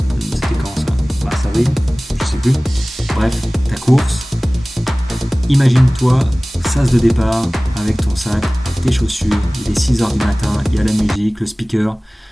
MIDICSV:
0, 0, Header, 1, 3, 480
1, 0, Start_track
1, 0, Tempo, 444444
1, 947, Time_signature, 4, 2, 24, 8
1, 12050, End_track
2, 0, Start_track
2, 0, Title_t, "Analog synth bass"
2, 0, Program_c, 0, 38
2, 106, Note_on_c, 0, 39, 80
2, 185, Note_off_c, 0, 39, 0
2, 348, Note_on_c, 0, 27, 83
2, 426, Note_off_c, 0, 27, 0
2, 588, Note_on_c, 0, 39, 79
2, 666, Note_off_c, 0, 39, 0
2, 827, Note_on_c, 0, 39, 84
2, 905, Note_off_c, 0, 39, 0
2, 1067, Note_on_c, 0, 39, 80
2, 1145, Note_off_c, 0, 39, 0
2, 1308, Note_on_c, 0, 39, 82
2, 1386, Note_off_c, 0, 39, 0
2, 1667, Note_on_c, 0, 39, 96
2, 1745, Note_off_c, 0, 39, 0
2, 1788, Note_on_c, 0, 39, 83
2, 1866, Note_off_c, 0, 39, 0
2, 2028, Note_on_c, 0, 39, 78
2, 2106, Note_off_c, 0, 39, 0
2, 2267, Note_on_c, 0, 27, 82
2, 2345, Note_off_c, 0, 27, 0
2, 2507, Note_on_c, 0, 37, 79
2, 2585, Note_off_c, 0, 37, 0
2, 2747, Note_on_c, 0, 39, 83
2, 2825, Note_off_c, 0, 39, 0
2, 2987, Note_on_c, 0, 34, 75
2, 3066, Note_off_c, 0, 34, 0
2, 3226, Note_on_c, 0, 34, 83
2, 3305, Note_off_c, 0, 34, 0
2, 3586, Note_on_c, 0, 34, 96
2, 3665, Note_off_c, 0, 34, 0
2, 3706, Note_on_c, 0, 34, 84
2, 3785, Note_off_c, 0, 34, 0
2, 3946, Note_on_c, 0, 34, 77
2, 4025, Note_off_c, 0, 34, 0
2, 4187, Note_on_c, 0, 46, 84
2, 4265, Note_off_c, 0, 46, 0
2, 4427, Note_on_c, 0, 34, 80
2, 4505, Note_off_c, 0, 34, 0
2, 4667, Note_on_c, 0, 34, 84
2, 4745, Note_off_c, 0, 34, 0
2, 4907, Note_on_c, 0, 34, 76
2, 4985, Note_off_c, 0, 34, 0
2, 5146, Note_on_c, 0, 34, 83
2, 5225, Note_off_c, 0, 34, 0
2, 5507, Note_on_c, 0, 34, 97
2, 5585, Note_off_c, 0, 34, 0
2, 5626, Note_on_c, 0, 34, 83
2, 5705, Note_off_c, 0, 34, 0
2, 5867, Note_on_c, 0, 34, 78
2, 5945, Note_off_c, 0, 34, 0
2, 6107, Note_on_c, 0, 46, 83
2, 6185, Note_off_c, 0, 46, 0
2, 6346, Note_on_c, 0, 34, 78
2, 6425, Note_off_c, 0, 34, 0
2, 6586, Note_on_c, 0, 34, 84
2, 6665, Note_off_c, 0, 34, 0
2, 6825, Note_on_c, 0, 29, 80
2, 6905, Note_off_c, 0, 29, 0
2, 7067, Note_on_c, 0, 29, 84
2, 7145, Note_off_c, 0, 29, 0
2, 7426, Note_on_c, 0, 29, 97
2, 7505, Note_off_c, 0, 29, 0
2, 7547, Note_on_c, 0, 29, 83
2, 7625, Note_off_c, 0, 29, 0
2, 7788, Note_on_c, 0, 29, 77
2, 7866, Note_off_c, 0, 29, 0
2, 8028, Note_on_c, 0, 41, 82
2, 8106, Note_off_c, 0, 41, 0
2, 8267, Note_on_c, 0, 29, 81
2, 8345, Note_off_c, 0, 29, 0
2, 8506, Note_on_c, 0, 29, 85
2, 8585, Note_off_c, 0, 29, 0
2, 8746, Note_on_c, 0, 29, 76
2, 8825, Note_off_c, 0, 29, 0
2, 8986, Note_on_c, 0, 29, 87
2, 9065, Note_off_c, 0, 29, 0
2, 9346, Note_on_c, 0, 29, 94
2, 9425, Note_off_c, 0, 29, 0
2, 9467, Note_on_c, 0, 29, 81
2, 9545, Note_off_c, 0, 29, 0
2, 9707, Note_on_c, 0, 29, 77
2, 9785, Note_off_c, 0, 29, 0
2, 9948, Note_on_c, 0, 29, 82
2, 10026, Note_off_c, 0, 29, 0
2, 10188, Note_on_c, 0, 41, 80
2, 10266, Note_off_c, 0, 41, 0
2, 10428, Note_on_c, 0, 29, 81
2, 10506, Note_off_c, 0, 29, 0
2, 10668, Note_on_c, 0, 37, 78
2, 10746, Note_off_c, 0, 37, 0
2, 10908, Note_on_c, 0, 37, 83
2, 10986, Note_off_c, 0, 37, 0
2, 11268, Note_on_c, 0, 37, 98
2, 11346, Note_off_c, 0, 37, 0
2, 11389, Note_on_c, 0, 37, 80
2, 11466, Note_off_c, 0, 37, 0
2, 11628, Note_on_c, 0, 37, 79
2, 11706, Note_off_c, 0, 37, 0
2, 11869, Note_on_c, 0, 32, 85
2, 11946, Note_off_c, 0, 32, 0
2, 12050, End_track
3, 0, Start_track
3, 0, Title_t, "Drums"
3, 108, Note_on_c, 9, 42, 58
3, 216, Note_off_c, 9, 42, 0
3, 227, Note_on_c, 9, 46, 100
3, 335, Note_off_c, 9, 46, 0
3, 347, Note_on_c, 9, 42, 55
3, 455, Note_off_c, 9, 42, 0
3, 467, Note_on_c, 9, 36, 116
3, 467, Note_on_c, 9, 39, 124
3, 467, Note_on_c, 9, 42, 101
3, 467, Note_on_c, 9, 51, 73
3, 575, Note_off_c, 9, 36, 0
3, 575, Note_off_c, 9, 39, 0
3, 575, Note_off_c, 9, 42, 0
3, 575, Note_off_c, 9, 51, 0
3, 587, Note_on_c, 9, 42, 55
3, 695, Note_off_c, 9, 42, 0
3, 707, Note_on_c, 9, 46, 92
3, 815, Note_off_c, 9, 46, 0
3, 827, Note_on_c, 9, 42, 55
3, 935, Note_off_c, 9, 42, 0
3, 947, Note_on_c, 9, 36, 124
3, 947, Note_on_c, 9, 42, 102
3, 947, Note_on_c, 9, 51, 73
3, 1055, Note_off_c, 9, 36, 0
3, 1055, Note_off_c, 9, 42, 0
3, 1055, Note_off_c, 9, 51, 0
3, 1067, Note_on_c, 9, 42, 57
3, 1175, Note_off_c, 9, 42, 0
3, 1187, Note_on_c, 9, 36, 60
3, 1187, Note_on_c, 9, 46, 101
3, 1295, Note_off_c, 9, 36, 0
3, 1295, Note_off_c, 9, 46, 0
3, 1307, Note_on_c, 9, 42, 59
3, 1415, Note_off_c, 9, 42, 0
3, 1427, Note_on_c, 9, 36, 116
3, 1427, Note_on_c, 9, 39, 126
3, 1427, Note_on_c, 9, 42, 101
3, 1427, Note_on_c, 9, 51, 70
3, 1535, Note_off_c, 9, 36, 0
3, 1535, Note_off_c, 9, 39, 0
3, 1535, Note_off_c, 9, 42, 0
3, 1535, Note_off_c, 9, 51, 0
3, 1547, Note_on_c, 9, 42, 55
3, 1655, Note_off_c, 9, 42, 0
3, 1667, Note_on_c, 9, 46, 95
3, 1775, Note_off_c, 9, 46, 0
3, 1788, Note_on_c, 9, 42, 58
3, 1896, Note_off_c, 9, 42, 0
3, 1907, Note_on_c, 9, 36, 121
3, 1907, Note_on_c, 9, 42, 101
3, 1907, Note_on_c, 9, 51, 71
3, 2015, Note_off_c, 9, 36, 0
3, 2015, Note_off_c, 9, 42, 0
3, 2015, Note_off_c, 9, 51, 0
3, 2027, Note_on_c, 9, 42, 59
3, 2135, Note_off_c, 9, 42, 0
3, 2147, Note_on_c, 9, 46, 103
3, 2255, Note_off_c, 9, 46, 0
3, 2267, Note_on_c, 9, 42, 57
3, 2375, Note_off_c, 9, 42, 0
3, 2387, Note_on_c, 9, 36, 113
3, 2387, Note_on_c, 9, 39, 126
3, 2387, Note_on_c, 9, 42, 99
3, 2387, Note_on_c, 9, 51, 75
3, 2495, Note_off_c, 9, 36, 0
3, 2495, Note_off_c, 9, 39, 0
3, 2495, Note_off_c, 9, 42, 0
3, 2495, Note_off_c, 9, 51, 0
3, 2508, Note_on_c, 9, 42, 56
3, 2616, Note_off_c, 9, 42, 0
3, 2628, Note_on_c, 9, 46, 95
3, 2736, Note_off_c, 9, 46, 0
3, 2748, Note_on_c, 9, 42, 55
3, 2856, Note_off_c, 9, 42, 0
3, 2867, Note_on_c, 9, 36, 126
3, 2868, Note_on_c, 9, 42, 99
3, 2868, Note_on_c, 9, 49, 109
3, 2868, Note_on_c, 9, 51, 59
3, 2975, Note_off_c, 9, 36, 0
3, 2976, Note_off_c, 9, 42, 0
3, 2976, Note_off_c, 9, 49, 0
3, 2976, Note_off_c, 9, 51, 0
3, 2989, Note_on_c, 9, 42, 56
3, 3097, Note_off_c, 9, 42, 0
3, 3108, Note_on_c, 9, 46, 109
3, 3108, Note_on_c, 9, 51, 81
3, 3216, Note_off_c, 9, 46, 0
3, 3216, Note_off_c, 9, 51, 0
3, 3228, Note_on_c, 9, 42, 58
3, 3336, Note_off_c, 9, 42, 0
3, 3347, Note_on_c, 9, 36, 122
3, 3348, Note_on_c, 9, 39, 127
3, 3348, Note_on_c, 9, 42, 100
3, 3348, Note_on_c, 9, 51, 58
3, 3455, Note_off_c, 9, 36, 0
3, 3456, Note_off_c, 9, 39, 0
3, 3456, Note_off_c, 9, 42, 0
3, 3456, Note_off_c, 9, 51, 0
3, 3469, Note_on_c, 9, 42, 55
3, 3577, Note_off_c, 9, 42, 0
3, 3589, Note_on_c, 9, 46, 99
3, 3589, Note_on_c, 9, 51, 81
3, 3697, Note_off_c, 9, 46, 0
3, 3697, Note_off_c, 9, 51, 0
3, 3708, Note_on_c, 9, 42, 58
3, 3816, Note_off_c, 9, 42, 0
3, 3827, Note_on_c, 9, 36, 121
3, 3828, Note_on_c, 9, 42, 101
3, 3828, Note_on_c, 9, 51, 59
3, 3935, Note_off_c, 9, 36, 0
3, 3936, Note_off_c, 9, 42, 0
3, 3936, Note_off_c, 9, 51, 0
3, 3948, Note_on_c, 9, 42, 59
3, 4056, Note_off_c, 9, 42, 0
3, 4068, Note_on_c, 9, 46, 105
3, 4068, Note_on_c, 9, 51, 81
3, 4176, Note_off_c, 9, 46, 0
3, 4176, Note_off_c, 9, 51, 0
3, 4188, Note_on_c, 9, 42, 58
3, 4296, Note_off_c, 9, 42, 0
3, 4307, Note_on_c, 9, 36, 118
3, 4308, Note_on_c, 9, 39, 127
3, 4308, Note_on_c, 9, 42, 102
3, 4308, Note_on_c, 9, 51, 60
3, 4415, Note_off_c, 9, 36, 0
3, 4416, Note_off_c, 9, 39, 0
3, 4416, Note_off_c, 9, 42, 0
3, 4416, Note_off_c, 9, 51, 0
3, 4427, Note_on_c, 9, 42, 56
3, 4535, Note_off_c, 9, 42, 0
3, 4547, Note_on_c, 9, 46, 93
3, 4547, Note_on_c, 9, 51, 80
3, 4655, Note_off_c, 9, 46, 0
3, 4655, Note_off_c, 9, 51, 0
3, 4667, Note_on_c, 9, 42, 54
3, 4775, Note_off_c, 9, 42, 0
3, 4786, Note_on_c, 9, 36, 127
3, 4787, Note_on_c, 9, 42, 100
3, 4787, Note_on_c, 9, 51, 55
3, 4894, Note_off_c, 9, 36, 0
3, 4895, Note_off_c, 9, 42, 0
3, 4895, Note_off_c, 9, 51, 0
3, 4907, Note_on_c, 9, 42, 57
3, 5015, Note_off_c, 9, 42, 0
3, 5027, Note_on_c, 9, 46, 109
3, 5027, Note_on_c, 9, 51, 76
3, 5135, Note_off_c, 9, 46, 0
3, 5135, Note_off_c, 9, 51, 0
3, 5147, Note_on_c, 9, 42, 57
3, 5255, Note_off_c, 9, 42, 0
3, 5266, Note_on_c, 9, 36, 127
3, 5267, Note_on_c, 9, 39, 127
3, 5267, Note_on_c, 9, 42, 97
3, 5267, Note_on_c, 9, 51, 56
3, 5374, Note_off_c, 9, 36, 0
3, 5375, Note_off_c, 9, 39, 0
3, 5375, Note_off_c, 9, 42, 0
3, 5375, Note_off_c, 9, 51, 0
3, 5387, Note_on_c, 9, 42, 54
3, 5495, Note_off_c, 9, 42, 0
3, 5507, Note_on_c, 9, 39, 38
3, 5507, Note_on_c, 9, 46, 99
3, 5507, Note_on_c, 9, 51, 77
3, 5615, Note_off_c, 9, 39, 0
3, 5615, Note_off_c, 9, 46, 0
3, 5615, Note_off_c, 9, 51, 0
3, 5627, Note_on_c, 9, 42, 55
3, 5735, Note_off_c, 9, 42, 0
3, 5746, Note_on_c, 9, 36, 127
3, 5747, Note_on_c, 9, 42, 96
3, 5747, Note_on_c, 9, 51, 57
3, 5854, Note_off_c, 9, 36, 0
3, 5855, Note_off_c, 9, 42, 0
3, 5855, Note_off_c, 9, 51, 0
3, 5867, Note_on_c, 9, 42, 57
3, 5975, Note_off_c, 9, 42, 0
3, 5987, Note_on_c, 9, 46, 111
3, 5987, Note_on_c, 9, 51, 77
3, 6095, Note_off_c, 9, 46, 0
3, 6095, Note_off_c, 9, 51, 0
3, 6106, Note_on_c, 9, 42, 56
3, 6214, Note_off_c, 9, 42, 0
3, 6226, Note_on_c, 9, 36, 127
3, 6227, Note_on_c, 9, 39, 127
3, 6227, Note_on_c, 9, 42, 96
3, 6227, Note_on_c, 9, 51, 55
3, 6334, Note_off_c, 9, 36, 0
3, 6335, Note_off_c, 9, 39, 0
3, 6335, Note_off_c, 9, 42, 0
3, 6335, Note_off_c, 9, 51, 0
3, 6347, Note_on_c, 9, 42, 54
3, 6455, Note_off_c, 9, 42, 0
3, 6467, Note_on_c, 9, 46, 101
3, 6467, Note_on_c, 9, 51, 80
3, 6575, Note_off_c, 9, 46, 0
3, 6575, Note_off_c, 9, 51, 0
3, 6587, Note_on_c, 9, 42, 53
3, 6695, Note_off_c, 9, 42, 0
3, 6707, Note_on_c, 9, 36, 127
3, 6708, Note_on_c, 9, 42, 94
3, 6708, Note_on_c, 9, 51, 55
3, 6815, Note_off_c, 9, 36, 0
3, 6816, Note_off_c, 9, 42, 0
3, 6816, Note_off_c, 9, 51, 0
3, 6828, Note_on_c, 9, 42, 54
3, 6936, Note_off_c, 9, 42, 0
3, 6948, Note_on_c, 9, 46, 111
3, 6948, Note_on_c, 9, 51, 73
3, 7056, Note_off_c, 9, 46, 0
3, 7056, Note_off_c, 9, 51, 0
3, 7068, Note_on_c, 9, 42, 55
3, 7176, Note_off_c, 9, 42, 0
3, 7187, Note_on_c, 9, 36, 123
3, 7188, Note_on_c, 9, 39, 126
3, 7188, Note_on_c, 9, 42, 93
3, 7188, Note_on_c, 9, 51, 56
3, 7295, Note_off_c, 9, 36, 0
3, 7296, Note_off_c, 9, 39, 0
3, 7296, Note_off_c, 9, 42, 0
3, 7296, Note_off_c, 9, 51, 0
3, 7309, Note_on_c, 9, 42, 52
3, 7417, Note_off_c, 9, 42, 0
3, 7428, Note_on_c, 9, 46, 100
3, 7428, Note_on_c, 9, 51, 75
3, 7536, Note_off_c, 9, 46, 0
3, 7536, Note_off_c, 9, 51, 0
3, 7549, Note_on_c, 9, 42, 52
3, 7657, Note_off_c, 9, 42, 0
3, 7667, Note_on_c, 9, 36, 127
3, 7669, Note_on_c, 9, 42, 93
3, 7669, Note_on_c, 9, 51, 53
3, 7775, Note_off_c, 9, 36, 0
3, 7777, Note_off_c, 9, 42, 0
3, 7777, Note_off_c, 9, 51, 0
3, 7789, Note_on_c, 9, 42, 54
3, 7897, Note_off_c, 9, 42, 0
3, 7909, Note_on_c, 9, 46, 113
3, 7909, Note_on_c, 9, 51, 76
3, 8017, Note_off_c, 9, 46, 0
3, 8017, Note_off_c, 9, 51, 0
3, 8029, Note_on_c, 9, 42, 53
3, 8137, Note_off_c, 9, 42, 0
3, 8147, Note_on_c, 9, 36, 126
3, 8149, Note_on_c, 9, 39, 124
3, 8149, Note_on_c, 9, 42, 95
3, 8149, Note_on_c, 9, 51, 55
3, 8255, Note_off_c, 9, 36, 0
3, 8257, Note_off_c, 9, 39, 0
3, 8257, Note_off_c, 9, 42, 0
3, 8257, Note_off_c, 9, 51, 0
3, 8269, Note_on_c, 9, 42, 52
3, 8377, Note_off_c, 9, 42, 0
3, 8389, Note_on_c, 9, 46, 99
3, 8389, Note_on_c, 9, 51, 77
3, 8497, Note_off_c, 9, 46, 0
3, 8497, Note_off_c, 9, 51, 0
3, 8509, Note_on_c, 9, 42, 50
3, 8617, Note_off_c, 9, 42, 0
3, 8627, Note_on_c, 9, 36, 127
3, 8629, Note_on_c, 9, 42, 91
3, 8629, Note_on_c, 9, 51, 57
3, 8735, Note_off_c, 9, 36, 0
3, 8737, Note_off_c, 9, 42, 0
3, 8737, Note_off_c, 9, 51, 0
3, 8749, Note_on_c, 9, 42, 50
3, 8857, Note_off_c, 9, 42, 0
3, 8869, Note_on_c, 9, 46, 112
3, 8869, Note_on_c, 9, 51, 76
3, 8977, Note_off_c, 9, 46, 0
3, 8977, Note_off_c, 9, 51, 0
3, 8989, Note_on_c, 9, 42, 55
3, 9097, Note_off_c, 9, 42, 0
3, 9107, Note_on_c, 9, 36, 125
3, 9109, Note_on_c, 9, 39, 123
3, 9109, Note_on_c, 9, 42, 90
3, 9109, Note_on_c, 9, 51, 55
3, 9215, Note_off_c, 9, 36, 0
3, 9217, Note_off_c, 9, 39, 0
3, 9217, Note_off_c, 9, 42, 0
3, 9217, Note_off_c, 9, 51, 0
3, 9229, Note_on_c, 9, 42, 50
3, 9337, Note_off_c, 9, 42, 0
3, 9349, Note_on_c, 9, 39, 39
3, 9349, Note_on_c, 9, 46, 99
3, 9349, Note_on_c, 9, 51, 79
3, 9457, Note_off_c, 9, 39, 0
3, 9457, Note_off_c, 9, 46, 0
3, 9457, Note_off_c, 9, 51, 0
3, 9469, Note_on_c, 9, 42, 51
3, 9577, Note_off_c, 9, 42, 0
3, 9587, Note_on_c, 9, 36, 127
3, 9589, Note_on_c, 9, 42, 91
3, 9589, Note_on_c, 9, 51, 55
3, 9695, Note_off_c, 9, 36, 0
3, 9697, Note_off_c, 9, 42, 0
3, 9697, Note_off_c, 9, 51, 0
3, 9709, Note_on_c, 9, 42, 53
3, 9817, Note_off_c, 9, 42, 0
3, 9829, Note_on_c, 9, 46, 107
3, 9829, Note_on_c, 9, 51, 77
3, 9937, Note_off_c, 9, 46, 0
3, 9937, Note_off_c, 9, 51, 0
3, 9949, Note_on_c, 9, 42, 52
3, 10057, Note_off_c, 9, 42, 0
3, 10068, Note_on_c, 9, 36, 127
3, 10070, Note_on_c, 9, 39, 124
3, 10070, Note_on_c, 9, 42, 95
3, 10070, Note_on_c, 9, 51, 56
3, 10176, Note_off_c, 9, 36, 0
3, 10178, Note_off_c, 9, 39, 0
3, 10178, Note_off_c, 9, 42, 0
3, 10178, Note_off_c, 9, 51, 0
3, 10190, Note_on_c, 9, 42, 51
3, 10298, Note_off_c, 9, 42, 0
3, 10309, Note_on_c, 9, 46, 100
3, 10309, Note_on_c, 9, 51, 79
3, 10417, Note_off_c, 9, 46, 0
3, 10417, Note_off_c, 9, 51, 0
3, 10429, Note_on_c, 9, 42, 52
3, 10537, Note_off_c, 9, 42, 0
3, 10548, Note_on_c, 9, 36, 127
3, 10549, Note_on_c, 9, 42, 90
3, 10549, Note_on_c, 9, 51, 59
3, 10656, Note_off_c, 9, 36, 0
3, 10657, Note_off_c, 9, 42, 0
3, 10657, Note_off_c, 9, 51, 0
3, 10668, Note_on_c, 9, 42, 53
3, 10776, Note_off_c, 9, 42, 0
3, 10788, Note_on_c, 9, 46, 110
3, 10788, Note_on_c, 9, 51, 77
3, 10896, Note_off_c, 9, 46, 0
3, 10896, Note_off_c, 9, 51, 0
3, 10909, Note_on_c, 9, 42, 53
3, 11017, Note_off_c, 9, 42, 0
3, 11028, Note_on_c, 9, 36, 117
3, 11028, Note_on_c, 9, 39, 117
3, 11028, Note_on_c, 9, 42, 92
3, 11028, Note_on_c, 9, 51, 57
3, 11136, Note_off_c, 9, 36, 0
3, 11136, Note_off_c, 9, 39, 0
3, 11136, Note_off_c, 9, 42, 0
3, 11136, Note_off_c, 9, 51, 0
3, 11148, Note_on_c, 9, 42, 52
3, 11256, Note_off_c, 9, 42, 0
3, 11268, Note_on_c, 9, 46, 93
3, 11268, Note_on_c, 9, 51, 80
3, 11376, Note_off_c, 9, 46, 0
3, 11376, Note_off_c, 9, 51, 0
3, 11388, Note_on_c, 9, 42, 53
3, 11496, Note_off_c, 9, 42, 0
3, 11508, Note_on_c, 9, 36, 124
3, 11508, Note_on_c, 9, 42, 87
3, 11508, Note_on_c, 9, 51, 59
3, 11616, Note_off_c, 9, 36, 0
3, 11616, Note_off_c, 9, 42, 0
3, 11616, Note_off_c, 9, 51, 0
3, 11628, Note_on_c, 9, 42, 54
3, 11736, Note_off_c, 9, 42, 0
3, 11748, Note_on_c, 9, 46, 111
3, 11748, Note_on_c, 9, 51, 82
3, 11856, Note_off_c, 9, 46, 0
3, 11856, Note_off_c, 9, 51, 0
3, 11868, Note_on_c, 9, 42, 54
3, 11976, Note_off_c, 9, 42, 0
3, 11988, Note_on_c, 9, 36, 119
3, 11988, Note_on_c, 9, 39, 117
3, 11988, Note_on_c, 9, 42, 94
3, 11988, Note_on_c, 9, 51, 58
3, 12050, Note_off_c, 9, 36, 0
3, 12050, Note_off_c, 9, 39, 0
3, 12050, Note_off_c, 9, 42, 0
3, 12050, Note_off_c, 9, 51, 0
3, 12050, End_track
0, 0, End_of_file